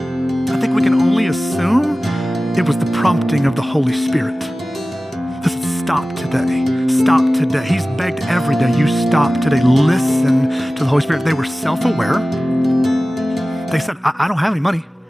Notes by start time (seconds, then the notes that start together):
Already playing: F2 C3 F3 C4 A4
0.29 C4
0.48 C3 F3 C4 F4
0.80 F4
0.99 F3
1.33 F4
1.52 G2 G4
1.83 F4
2.03 A#2 F3 A#3 D4 F4
2.35 F4
2.54 F3
2.86 D4
3.05 A2
3.38 A#2
3.57 C3
3.88 A4
4.08 E3
4.41 E4
4.59 G2 F4
4.75 G4
4.92 E4
5.12 F2
5.44 A4
5.63 F3
5.97 C4
6.16 C3 A4
6.48 C4
6.66 C3
6.99 A4
7.18 E3
7.50 E4
7.69 G2 G4
8.01 E4
8.21 A#2 F3 A#3 D4 F4
8.53 F4
8.73 F3
9.06 D4
9.24 F2 F4
9.57 D4
9.76 C3 E3 C4 E4 G4
10.08 A4
10.28 E3
10.59 E4
10.79 G2 G4
11.12 E4
11.30 F2 A4
11.62 A3
11.81 F3 C4
12.14 A3
12.32 C3
12.64 G4
12.84 F2 A4
13.17 A3
13.37 F3 C4
13.68 A3